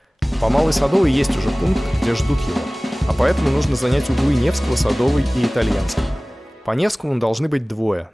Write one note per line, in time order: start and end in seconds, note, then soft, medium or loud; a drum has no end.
0.22 0.75 F#1 loud
0.22 3.07 F#4 medium
0.22 3.07 G#4 medium
0.22 3.07 A4 medium
0.22 3.07 E5 medium
0.22 5.98 C#6 medium
0.22 kick loud
0.22 open hi-hat medium
0.32 snare medium
0.40 open hi-hat medium
0.50 snare soft
0.58 snare loud
0.58 open hi-hat medium
0.67 snare medium
0.76 0.85 F#1 loud
0.76 snare loud
0.76 open hi-hat medium
0.85 snare soft
0.94 snare loud
0.94 open hi-hat medium
1.03 kick medium
1.13 snare medium
1.13 open hi-hat medium
1.22 1.92 F#1 medium
1.22 snare soft
1.29 snare loud
1.29 open hi-hat medium
1.47 snare loud
1.47 open hi-hat medium
1.58 snare soft
1.66 kick medium
1.66 open hi-hat medium
1.76 snare loud
1.76 open hi-hat medium
1.86 snare soft
1.93 kick medium
1.93 open hi-hat medium
2.02 snare loud
2.02 open hi-hat medium
2.12 snare medium
2.20 2.40 F#1 medium
2.20 kick medium
2.20 open hi-hat medium
2.30 kick loud
2.38 2.47 E1 medium
2.38 open hi-hat medium
2.48 snare soft
2.55 snare loud
2.55 open hi-hat medium
2.66 snare medium
2.74 open hi-hat medium
2.84 snare medium
2.92 snare soft
2.92 open hi-hat medium
3.01 kick medium
3.10 3.63 C#2 loud
3.10 5.95 E4 medium
3.10 5.95 B4 medium
3.10 5.95 C#5 medium
3.10 5.95 D#5 medium
3.10 kick loud
3.10 open hi-hat medium
3.10 tambourine medium
3.20 snare medium
3.20 snare soft
3.28 open hi-hat medium
3.28 tambourine medium
3.38 snare medium
3.38 closed hi-hat soft
3.46 snare loud
3.46 open hi-hat medium
3.46 tambourine medium
3.56 snare medium
3.63 3.73 C#2 loud
3.63 kick loud
3.63 snare loud
3.63 open hi-hat medium
3.63 tambourine medium
3.74 snare soft
3.82 snare loud
3.82 open hi-hat medium
3.82 tambourine medium
3.92 kick loud
3.92 closed hi-hat soft
4.00 snare medium
4.00 open hi-hat medium
4.00 tambourine medium
4.09 4.80 C#2 medium
4.09 snare soft
4.17 snare loud
4.17 open hi-hat medium
4.17 tambourine medium
4.27 closed hi-hat soft
4.35 snare soft
4.35 open hi-hat medium
4.35 tambourine medium
4.45 snare soft
4.53 open hi-hat medium
4.53 tambourine medium
4.63 snare soft
4.72 open hi-hat medium
4.72 tambourine medium
4.80 kick loud
4.89 snare loud
4.89 open hi-hat medium
4.89 tambourine medium
5.00 snare soft
5.07 5.27 C#2 loud
5.07 snare soft
5.07 open hi-hat medium
5.07 tambourine medium
5.17 kick loud
5.26 5.34 B1 medium
5.26 open hi-hat medium
5.26 tambourine medium
5.35 snare soft
5.43 snare loud
5.43 open hi-hat medium
5.43 tambourine medium
5.61 5.78 G#1 loud
5.61 snare loud
5.61 snare soft
5.61 open hi-hat medium
5.61 tambourine medium
5.70 snare loud
5.70 open hi-hat medium
5.79 5.88 G#1 loud
5.79 tambourine medium
5.89 snare loud
5.89 snare soft
5.89 open hi-hat medium
5.89 tambourine medium
5.97 6.14 F#1 loud
5.97 kick loud
5.97 snare loud
5.97 splash medium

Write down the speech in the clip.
по Малой Садовой есть уже пункт, где ждут его. А поэтому нужно занять углы Невского, Садовой и Итальянской. По Невскому должны быть двое.